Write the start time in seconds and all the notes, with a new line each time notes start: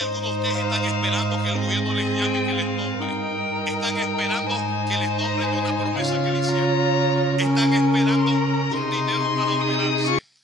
Already playing: C5
0.00 G#2 D#4
0.54 F5
1.53 C4 G#4 D#5
2.26 G5
2.53 F5
2.98 G2 D#4 A#4 G5
4.00 G5
4.46 G#2 D#4 C5 G#5
5.17 A#5
5.43 G#5
5.95 C#3 F4 C#5 F5
6.49 A#5
7.37 A#5
7.42 C#4 A#4 G#5
8.07 C6
8.30 A#5
8.73 C3 D#4 G#4 C6
9.61 D#6
10.07 C#3 F4 C#6